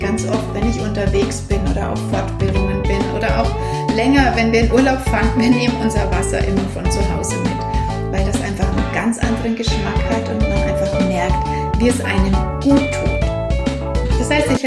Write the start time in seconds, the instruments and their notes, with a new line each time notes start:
Already playing: fingered electric bass E2, clean electric guitar F#4
0.02 tine electric piano A3 C#4 G4
0.18 fingered electric bass A2, closed hi-hat
0.33 fingered electric bass A1, snare, closed hi-hat
0.48 tine electric piano A3 C#4 G4
0.62 fingered electric bass G1, clean electric guitar G4, kick, snare, closed hi-hat
0.79 fingered electric bass A1, tine electric piano A3 C#4 G4, closed hi-hat
1.07 fingered electric bass F#1, kick, closed hi-hat
1.14 tine electric piano A3 C#4 G4
1.22 snare, closed hi-hat
1.50 fingered electric bass E1, tine electric piano A3 C#4 G4, kick, closed hi-hat
1.66 fingered electric bass E2, kick, closed hi-hat
1.83 tine electric piano A3 C#4 G4
1.94 fingered electric bass A2, closed hi-hat
2.11 fingered electric bass A1, tine electric piano E4, snare
2.39 fingered electric bass C#2, tine electric piano G4, mid tom
2.48 floor tom
2.55 fingered electric bass D2, tine electric piano C#4 D4 F#4, clean electric guitar B4, kick, closed hi-hat
2.85 fingered electric bass B1, clean electric guitar A4, kick, closed hi-hat
2.93 tine electric piano C#4 D4 F#4, closed hi-hat
3.00 fingered electric bass A1, snare, closed hi-hat
3.27 fingered electric bass C#2, tine electric piano C#4 D4 F#4, clean electric guitar C#5, kick, closed hi-hat
3.38 snare
3.44 fingered electric bass A1, clean electric guitar A4, kick, closed hi-hat
3.60 tine electric piano C#4 D4 F#4
3.72 fingered electric bass D3, closed hi-hat
3.88 fingered electric bass D2, snare, closed hi-hat
4.03 tine electric piano C#4 D4 F#4
4.18 fingered electric bass C#2, clean electric guitar F#4, kick, open hi-hat
4.33 fingered electric bass D2, tine electric piano C#4 D4 F#4, closed hi-hat
4.62 fingered electric bass B1, kick, closed hi-hat
4.70 tine electric piano C#4 D4 F#4
4.78 snare, closed hi-hat
4.92 closed hi-hat
5.06 fingered electric bass A1, tine electric piano C#4 D4 F#4, clean electric guitar A4, kick, closed hi-hat
5.16 snare
5.22 fingered electric bass A1, kick, closed hi-hat
5.36 tine electric piano C#4 D4 F#4
5.51 fingered electric bass D3, clean electric guitar B4, closed hi-hat
5.67 fingered electric bass D2, clean electric guitar A4, snare, closed hi-hat
5.81 tine electric piano C#4 D4 F#4
5.96 fingered electric bass G1, kick, snare, closed hi-hat
6.12 fingered electric bass A1, tine electric piano A3 C#4 G4, clean electric guitar G4, kick, closed hi-hat
6.41 fingered electric bass F#1, kick, closed hi-hat
6.47 tine electric piano A3 C#4 G4, closed hi-hat
6.57 snare, closed hi-hat
6.71 closed hi-hat
6.83 fingered electric bass E1, tine electric piano A3 C#4 G4, clean electric guitar A4, kick, closed hi-hat
6.94 snare
7.00 fingered electric bass E2, kick, closed hi-hat
7.14 tine electric piano A3 C#4 G4
7.28 fingered electric bass A2, clean electric guitar B4, closed hi-hat
7.44 fingered electric bass A1, clean electric guitar A4, snare, closed hi-hat
7.58 tine electric piano A3 C#4 G4
7.73 fingered electric bass G1, kick, snare, closed hi-hat
7.88 fingered electric bass A1, tine electric piano A3 C#4 G4, clean electric guitar G4, closed hi-hat
8.18 fingered electric bass F#1, kick, closed hi-hat
8.24 tine electric piano A3 C#4 G4
8.34 snare, closed hi-hat
8.48 closed hi-hat
8.62 fingered electric bass E1, tine electric piano A3 C#4 G4, kick, closed hi-hat
8.71 snare
8.77 fingered electric bass A1, tine electric piano A3 C#4 G4, kick, snare, crash
9.23 fingered electric bass A1, tine electric piano A3 C#4 G4, kick, snare, crash
9.67 fingered electric bass D2, tine electric piano C#4 D4 F#4 A4, kick, crash
9.71 clean electric guitar A4
9.96 fingered electric bass E2, clean electric guitar C#5, kick, closed hi-hat
10.05 tine electric piano C#4 D4 F#4 A4
10.11 fingered electric bass F#2, snare, closed hi-hat
10.26 tine electric piano C#4 D4 F#4 A4
10.40 fingered electric bass C#2, clean electric guitar D5, kick, closed hi-hat
10.49 snare
10.56 fingered electric bass D2, tine electric piano C#4 D4 F#4 A4, kick, closed hi-hat
10.85 closed hi-hat
10.92 fingered electric bass C#2, tine electric piano C#4 D4 F#4 A4, clean electric guitar D5, closed hi-hat
11.00 fingered electric bass B1, snare, closed hi-hat
11.14 tine electric piano C#4 D4 F#4 A4
11.29 fingered electric bass C#2, clean electric guitar A4, kick, snare, closed hi-hat
11.45 fingered electric bass D2, tine electric piano C#4 D4 F#4 A4, clean electric guitar A4, closed hi-hat
11.74 fingered electric bass E2, kick, closed hi-hat
11.81 tine electric piano C#4 D4 F#4 A4
11.89 fingered electric bass F#2, snare, closed hi-hat
12.04 tine electric piano C#4 D4 F#4 B4
12.18 fingered electric bass C#2, kick, closed hi-hat
12.26 snare
12.33 fingered electric bass D2, tine electric piano C#4 D4 F#4 A4, kick, closed hi-hat
12.61 closed hi-hat
12.69 fingered electric bass C#2, tine electric piano C#4 D4 F#4 A4, closed hi-hat
12.77 fingered electric bass F#1, clean electric guitar D5, snare, closed hi-hat
12.92 tine electric piano C#4 D4 F#4 A4, closed hi-hat
13.06 fingered electric bass G1, clean electric guitar D5, kick, snare, closed hi-hat
13.21 fingered electric bass A1, tine electric piano C#4 E4 G4 A4, clean electric guitar E5, kick, closed hi-hat
13.50 fingered electric bass B1, clean electric guitar C#5, kick, closed hi-hat
13.58 tine electric piano C#4 E4 G4 A4
13.66 fingered electric bass C#2, snare, closed hi-hat
13.81 tine electric piano C#4 E4 G4 A4
13.95 clean electric guitar B4, kick, closed hi-hat
14.03 fingered electric bass A1, snare
14.10 fingered electric bass B1, tine electric piano C#4 E4 G4 A4, clean electric guitar A4, kick, closed hi-hat
14.38 clean electric guitar B4, closed hi-hat
14.46 fingered electric bass A1, tine electric piano C#4 E4 G4 A4, closed hi-hat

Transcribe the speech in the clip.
ganz oft, wenn ich unterwegs bin oder auf Fortbildungen bin oder auch länger, wenn wir in Urlaub fahren, wir nehmen unser Wasser immer von zu Hause mit, weil das einfach einen ganz anderen Geschmack hat und man einfach merkt, wie es einem gut tut. Das heißt, ich